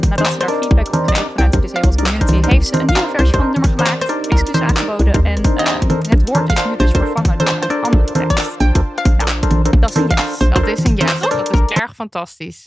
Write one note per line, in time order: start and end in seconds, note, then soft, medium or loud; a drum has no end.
0.00 5.86 C4 medium
0.00 5.86 G4 medium
0.00 5.86 A#4 medium
0.00 5.86 D5 medium
0.00 kick loud
0.00 open hi-hat loud
0.18 0.24 D4 medium
0.18 0.24 D#4 medium
0.18 0.24 A#4 medium
0.18 0.23 C5 medium
0.18 0.24 C5 medium
0.18 closed hi-hat medium
0.18 high conga medium
0.26 0.35 C5 medium
0.26 clap loud
0.41 0.59 C5 medium
0.41 cross-stick medium
0.41 closed hi-hat medium
0.48 0.92 D4 medium
0.48 0.92 D#4 medium
0.48 0.92 A#4 medium
0.48 0.92 D5 loud
0.48 cross-stick soft
0.48 open hi-hat medium
0.63 closed hi-hat medium
0.71 0.82 C2 loud
0.71 kick loud
0.86 closed hi-hat soft
0.93 1.14 D4 medium
0.93 1.14 D#4 medium
0.93 1.14 A#4 medium
0.93 1.14 C5 medium
0.93 open hi-hat loud
0.93 high conga medium
1.08 1.27 D#5 medium
1.08 kick medium
1.08 closed hi-hat medium
1.16 1.27 D4 medium
1.16 1.27 D#4 medium
1.16 1.27 A#4 medium
1.16 1.27 D5 loud
1.16 clap loud
1.38 1.50 C2 loud
1.38 1.59 G5 medium
1.38 open hi-hat medium
1.53 1.59 D#2 medium
1.53 1.59 D4 medium
1.53 1.59 D#4 medium
1.53 1.59 A#4 medium
1.53 1.59 C5 medium
1.53 kick loud
1.53 closed hi-hat medium
1.76 2.06 F5 medium
1.76 cross-stick soft
1.76 closed hi-hat soft
1.84 2.26 C2 medium
1.84 kick loud
1.84 open hi-hat loud
1.98 2.04 D4 medium
1.98 2.04 D#4 medium
1.98 2.04 A#4 medium
1.98 2.04 D5 medium
1.98 closed hi-hat medium
2.06 clap loud
2.21 2.40 D4 medium
2.21 2.40 D#4 medium
2.21 2.40 A#4 medium
2.21 2.40 C5 medium
2.21 kick medium
2.21 closed hi-hat soft
2.29 2.48 C2 medium
2.29 cross-stick soft
2.29 open hi-hat medium
2.29 high conga medium
2.44 2.49 D4 medium
2.44 2.49 D#4 medium
2.44 2.49 A#4 medium
2.44 2.49 C5 medium
2.44 closed hi-hat medium
2.51 2.63 C2 loud
2.51 kick loud
2.66 closed hi-hat soft
2.74 2.85 D4 medium
2.74 2.85 D#4 medium
2.74 2.85 A#4 medium
2.74 2.85 C5 medium
2.74 open hi-hat loud
2.74 high conga medium
2.89 2.94 F5 medium
2.89 kick medium
2.89 closed hi-hat medium
2.96 3.13 D4 medium
2.96 3.13 D#4 medium
2.96 3.13 A#4 medium
2.96 3.13 C5 medium
2.96 3.06 F5 medium
2.96 clap loud
3.19 3.30 C2 loud
3.19 3.28 C5 medium
3.19 open hi-hat medium
3.34 3.40 D#2 medium
3.34 3.39 D4 medium
3.34 3.39 D#4 medium
3.34 3.40 A#4 medium
3.34 3.39 C5 loud
3.34 3.39 C5 medium
3.34 kick loud
3.34 cross-stick medium
3.34 closed hi-hat medium
3.41 3.52 D4 medium
3.41 3.52 D#4 medium
3.41 3.52 A#4 medium
3.41 3.52 C5 loud
3.56 closed hi-hat soft
3.56 high conga medium
3.64 kick loud
3.64 open hi-hat loud
3.79 3.85 D4 medium
3.79 3.85 D#4 medium
3.79 3.85 A#4 medium
3.79 3.85 C5 medium
3.79 3.84 C5 medium
3.79 closed hi-hat medium
3.79 high conga medium
3.86 3.96 C5 medium
3.86 clap loud
4.01 4.20 C5 medium
4.01 cross-stick medium
4.01 closed hi-hat soft
4.09 4.52 D4 medium
4.09 4.52 D#4 medium
4.09 4.52 A#4 medium
4.09 4.52 D5 loud
4.09 cross-stick soft
4.09 open hi-hat medium
4.24 closed hi-hat medium
4.32 4.43 C2 loud
4.32 4.52 A#4 medium
4.32 kick loud
4.47 closed hi-hat medium
4.54 4.75 D4 medium
4.54 4.75 D#4 medium
4.54 4.75 A#4 medium
4.54 4.75 C5 medium
4.54 open hi-hat loud
4.54 high conga medium
4.69 kick medium
4.69 closed hi-hat medium
4.77 4.88 D4 medium
4.77 4.88 D#4 medium
4.77 4.88 A#4 medium
4.77 4.88 D5 medium
4.77 clap loud
4.99 5.11 C2 loud
4.99 open hi-hat medium
5.14 5.38 D#2 medium
5.14 5.20 D4 medium
5.14 5.20 D#4 medium
5.14 5.20 A#4 medium
5.14 5.20 C5 medium
5.14 kick loud
5.14 closed hi-hat medium
5.37 5.43 G1 loud
5.37 cross-stick soft
5.37 closed hi-hat soft
5.44 5.88 D4 medium
5.44 5.88 D#4 medium
5.44 5.88 A#4 medium
5.44 5.88 C5 medium
5.44 kick loud
5.44 open hi-hat loud
5.59 5.64 D#5 medium
5.59 closed hi-hat medium
5.67 5.77 D#5 medium
5.67 clap loud
5.82 kick medium
5.82 closed hi-hat medium
5.90 6.01 D4 medium
5.90 11.79 D4 medium
5.90 11.79 F4 medium
5.90 6.01 A4 medium
5.90 6.01 A#4 medium
5.90 6.01 C5 medium
5.90 11.79 C5 medium
5.90 11.79 A5 medium
5.90 cross-stick soft
5.90 open hi-hat medium
5.90 high conga medium
6.05 closed hi-hat medium
6.12 6.24 A#1 loud
6.12 kick loud
6.27 closed hi-hat medium
6.35 6.46 D4 medium
6.35 6.46 A4 medium
6.35 6.46 A#4 medium
6.35 6.46 C5 medium
6.35 open hi-hat loud
6.35 high conga medium
6.50 6.55 F5 medium
6.50 kick medium
6.50 closed hi-hat medium
6.57 6.74 D4 medium
6.57 6.74 A4 medium
6.57 6.74 A#4 medium
6.57 6.74 C5 medium
6.57 6.67 F5 medium
6.57 clap loud
6.80 6.91 A#1 loud
6.80 6.89 C5 medium
6.80 open hi-hat medium
6.95 7.01 D2 medium
6.95 7.00 D4 medium
6.95 7.00 A4 medium
6.95 7.00 A#4 medium
6.95 7.00 C5 loud
6.95 7.00 C5 medium
6.95 kick loud
6.95 cross-stick soft
6.95 closed hi-hat medium
7.02 7.13 D4 loud
7.02 7.13 A4 medium
7.02 7.13 A#4 medium
7.02 7.13 C5 loud
7.17 closed hi-hat soft
7.17 high conga medium
7.25 kick loud
7.25 open hi-hat loud
7.40 7.46 D4 medium
7.40 7.46 A4 medium
7.40 7.46 A#4 medium
7.40 7.46 C5 medium
7.40 7.45 C5 medium
7.40 closed hi-hat medium
7.40 high conga medium
7.48 7.57 C5 medium
7.48 clap loud
7.62 7.81 C5 medium
7.62 cross-stick medium
7.62 closed hi-hat medium
7.70 8.13 D4 medium
7.70 8.13 A4 medium
7.70 8.13 A#4 medium
7.70 8.13 D5 loud
7.70 cross-stick soft
7.70 open hi-hat medium
7.85 closed hi-hat medium
7.93 8.04 A#1 loud
7.93 kick loud
8.08 closed hi-hat medium
8.15 8.36 D4 medium
8.15 8.36 A4 medium
8.15 8.36 A#4 medium
8.15 8.36 C5 medium
8.15 open hi-hat loud
8.15 high conga medium
8.30 8.49 D5 medium
8.30 kick medium
8.30 closed hi-hat medium
8.38 8.49 D4 medium
8.38 8.49 A4 medium
8.38 8.49 A#4 medium
8.38 8.49 D5 medium
8.38 clap loud
8.60 8.72 A#1 loud
8.60 8.81 G5 medium
8.60 open hi-hat medium
8.75 8.81 D2 medium
8.75 8.81 D4 medium
8.75 8.81 A4 medium
8.75 8.81 A#4 medium
8.75 8.81 C5 medium
8.75 kick loud
8.75 closed hi-hat medium
8.98 9.28 F5 medium
8.98 cross-stick soft
8.98 closed hi-hat soft
9.05 9.48 A#1 medium
9.05 kick loud
9.05 open hi-hat loud
9.20 9.26 D4 medium
9.20 9.26 A4 medium
9.20 9.26 A#4 medium
9.20 9.26 D5 medium
9.20 closed hi-hat medium
9.28 clap loud
9.43 9.62 D4 medium
9.43 9.62 A4 medium
9.43 9.62 A#4 medium
9.43 9.62 C5 medium
9.43 kick medium
9.43 closed hi-hat medium
9.51 9.70 A#1 medium
9.51 cross-stick soft
9.51 open hi-hat medium
9.51 high conga medium
9.65 9.71 D4 medium
9.65 9.71 A4 medium
9.65 9.71 A#4 medium
9.65 9.71 C5 medium
9.65 closed hi-hat medium
9.73 9.85 A#1 loud
9.73 kick loud
9.88 closed hi-hat medium
9.96 10.07 D4 medium
9.96 10.07 A4 medium
9.96 10.07 A#4 medium
9.96 10.07 C5 medium
9.96 open hi-hat loud
9.96 high conga medium
10.11 10.15 F5 medium
10.11 kick medium
10.11 closed hi-hat medium
10.18 10.35 D4 medium
10.18 10.35 A4 medium
10.18 10.35 A#4 medium
10.18 10.35 C5 medium
10.18 10.28 F5 medium
10.18 clap loud
10.41 10.52 A#1 loud
10.41 10.50 C5 medium
10.41 open hi-hat medium
10.55 10.62 D2 medium
10.55 10.61 D4 medium
10.55 10.61 A4 medium
10.55 10.61 A#4 medium
10.55 10.60 C5 medium
10.55 10.61 C5 loud
10.55 kick loud
10.55 cross-stick medium
10.55 closed hi-hat medium
10.63 10.74 D4 loud
10.63 10.74 A4 medium
10.63 10.74 A#4 medium
10.63 10.74 C5 loud
10.78 closed hi-hat soft
10.78 high conga medium
10.86 kick loud
10.86 open hi-hat loud
11.01 11.06 D4 medium
11.01 11.06 A4 medium
11.01 11.06 A#4 medium
11.01 11.06 C5 medium
11.01 closed hi-hat medium
11.01 high conga medium
11.08 11.18 C5 medium
11.08 clap loud
11.23 11.42 C5 medium
11.23 cross-stick soft
11.23 closed hi-hat medium
11.31 11.74 D4 medium
11.31 11.74 A4 medium
11.31 11.74 A#4 medium
11.31 11.74 D5 loud
11.31 cross-stick soft
11.31 open hi-hat loud
11.46 closed hi-hat medium
11.53 11.65 A#1 loud
11.53 11.74 A#4 medium
11.53 kick loud
11.69 closed hi-hat medium
11.76 11.79 D4 medium
11.76 11.79 A4 medium
11.76 11.79 A#4 medium
11.76 11.79 C5 medium
11.76 open hi-hat loud
11.76 high conga medium